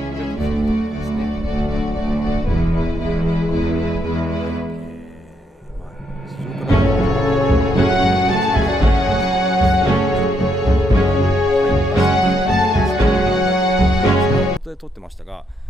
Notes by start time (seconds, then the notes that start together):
Already playing: C#2 E3 C#4 G#4 E5
0.13 C#4 G#4 E5
0.37 D2 F#3 A3 D4 F#4 D5
0.65 A3 F#4 D5
0.91 D2 A3 F#4 D5
1.16 A3 F#4 D5
1.43 D2 A3 F#4 D5
1.69 A3 F#4 D5
1.95 D2 A3 F#4 D5
2.20 A3 F#4 D5
2.46 E1 E2 G#3 E4 B4, taiko
2.73 G#3 E4 B4
2.99 E2 G#3 E4 B4
3.27 G#3 E4 B4
3.51 E2 G#3 E4 B4
3.77 G#3 E4 B4
4.03 E2 G#3 E4 B4
4.29 G#3 E4 B4
5.61 C#3
5.69 C#3
5.77 C#3
5.84 C#3
5.92 C#3
5.99 C#3
6.08 C#3
6.16 C#3
6.23 C#3
6.31 C#3
6.39 C#3
6.46 C#3
6.55 C#3
6.62 C#3
6.69 F#1 F#2 C#3 A3 C#4 F#4 G#4 A4 C#5, taiko, tam-tam, impact
6.96 F#1 F#2 G#3 A3
7.49 F#1 F#2 G#3 A3, taiko low
7.75 F#1 F#2 C#3 F#3 A3 C#4 C#5 F#5
8.01 F#1 F#2 G#3 A3
8.28 F#1 F#2 A3 F#5 A5
8.53 F#1 F#2 G#3 A3 E5 G#5, taiko low
8.67 F#3 D5 F#5
8.80 F#1 F#2 C#3 F#3 A3 C#4 C#5 F#5, taiko
9.08 F#1 F#2 G#3 A3
9.60 F#1 F#2 G#3 A3, taiko low
9.83 F#1 F#2 C#3 A3 C#4 A4 C#5
10.13 F#1 F#2 G#3 A3
10.38 F#1 F#2 C#3 A3 A4 C#5
10.65 F#1 F#2 G#3 A3, taiko low
10.89 F#1 F#2 C#3 G#3 C#4 F#4 G#4 C#5, taiko
11.18 F#1 F#2 F#3 G#3
11.69 F#1 F#2 F#3 G#3, taiko low
11.95 F#1 F#2 C#3 F#3 G#3 C#4 C#5 F#5
12.22 F#1 F#2 F#3 G#3
12.47 F#1 F#2 G#3 A3 F#5 A5
12.73 F#1 F#2 F#3 G#3 E5 G#5, taiko low
12.87 F#3 D5 F#5
12.99 F#1 F#2 C#3 F#3 G#3 C#4 C#5 F#5, taiko
13.26 F#1 F#2 F#3 G#3
13.78 F#1 F#2 F#3 G#3, taiko low
14.04 F#1 F#2 C#3 G#3 C#4 G#4 C#5
14.30 F#1 F#2 F#3 G#3, taiko mid